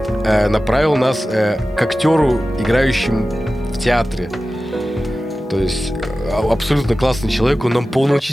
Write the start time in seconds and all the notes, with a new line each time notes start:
Already playing: F4 C#5
0.08 F#1 F#3 G#3 A#3 F4 A#4 F5, cajon bass
0.51 cajon slap
0.92 F#4 D#5, cajon slap
1.34 cajon slap
1.58 F1, cajon bass
1.76 F4 C#5, cajon slap
2.19 F#1 G#3 A#3 C#4 F4 A#4, cajon slap
2.63 F#1, cajon slap
3.03 D#1 B3 G#4, cajon slap
3.45 E1 E3 D#4 G#4, cajon bass
3.90 cajon slap
4.31 B3 F#4, cajon slap
4.73 G#3 D#4 F#4 B4, cajon slap
4.97 D#1, cajon bass
5.16 cajon slap
5.59 E1, cajon slap
6.01 E1, cajon slap
6.42 F1, cajon bass
6.84 F#1 F3 F#3 A#4, cajon bass
7.27 G#3 A#3 F4, cajon slap
7.71 cajon slap
8.10 F4 C#5, cajon slap